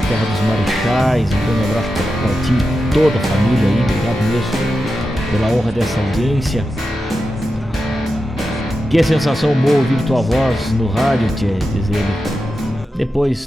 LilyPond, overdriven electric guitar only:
\new Staff \with { instrumentName = "Overdriven electric guitar" } { \clef bass \time 4/4 \key d \minor \tempo 4 = 93 <g, d g>4 <g d' g'>8 <g, d>8 <g, d g>4 <f, c f>4~ | <f, c f>8 <g, d g>8 <c g c'>4 <bes, f bes>4 <c g c'>8 <bes, f bes>8 | <d, a, d>8 <d, a,>8 <d, a, d>8 <d, a,>8 <d, a,>8 <d, a, d>8 <d, a,>8 <d, a,>8 | <d, a, d>8 <d, a,>8 <d, a, d>8 <d, a,>8 <a, e a>8 <a, e a>8 <a, e a>8 <a, e>8 |
<d, a, d>8 <d, a,>8 <d, a, d>8 <d, a,>8 <d, a,>8 <d, a, d>8 <d, a,>8 <d, a,>8 | }